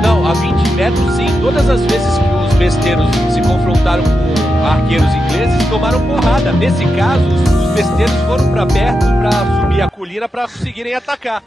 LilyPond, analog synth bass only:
\new Staff \with { instrumentName = "Analog synth bass" } { \clef bass \time 4/4 \key ees \major \tempo 4 = 97 ees,8. d,8. c,4 bes,,4 g,,8 | aes,,8. bes,,8. aes,,4 ees,4 bes,,8 | c,8. bes,,8. aes,,8 bes,,8 f,4 d,8 | ees,8. d,8. c,4 bes,,4 d,8 | }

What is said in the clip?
Não, a 20 metros sim. Todas as vezes que os besteiros se confrontaram com arqueiros ingleses, tomaram porrada. Nesse caso, os, os besteiros foram pra perto pra subir a colina pra conseguirem atacar.